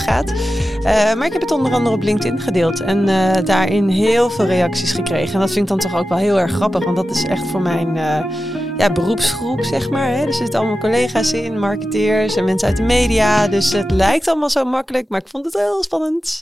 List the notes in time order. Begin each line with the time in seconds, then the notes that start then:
Already playing: E3 C#4 D#4 G4
0.10 G1, kick, shaker
0.22 F3 A#3
0.27 A#1 C4 A#4, shaker
0.32 C#4 G#4
0.48 shaker
0.60 G#1, kick, closed hi-hat, shaker
0.81 shaker
0.97 G#4
1.32 A#4
1.61 A#2 D#3
1.65 C4 C#4 G#4
1.70 F4
2.20 F4
2.69 F4
3.03 D#4
4.06 A#4
4.36 A#2 F#3
4.40 A#3 C4 G#4
4.45 G#4
4.95 F4
5.44 F#4
5.79 G#4
6.44 F#3 A#3 C4
6.49 G4
6.55 G#4
6.82 A#4
7.10 D#3 A#3
7.15 B3 C#4 G#4
7.19 F4
7.70 F4
8.14 F#4
8.20 F4
8.55 D#4
8.89 F4
9.24 G#4
9.53 A#2 D#3
9.57 G#3 A#3 A#4
9.62 F4
9.69 F#4
9.93 C#5
10.22 C5
10.27 A#4
10.56 G4
10.62 G#4
10.96 F#4
11.16 D#4
12.29 A4
12.35 A#4
12.64 A#2 D#3, kick
12.68 A#1 C4 C#4 G#4, shaker
12.74 F4
12.89 shaker
13.03 closed hi-hat, shaker
13.22 F4, shaker
13.35 finger snap, snare, shaker
13.58 shaker
13.72 F4, closed hi-hat, shaker
13.90 C2, kick, shaker
14.07 D#4, shaker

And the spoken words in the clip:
gaat. Maar ik heb het onder andere op LinkedIn gedeeld. En daarin heel veel reacties gekregen. En dat vind ik dan toch ook wel heel erg grappig. Want dat is echt voor mijn... ja, beroepsgroep, zeg maar. Hè? Dus er zitten allemaal collega's in, marketeers en mensen uit de media. Dus het lijkt allemaal zo makkelijk, maar ik vond het heel spannend.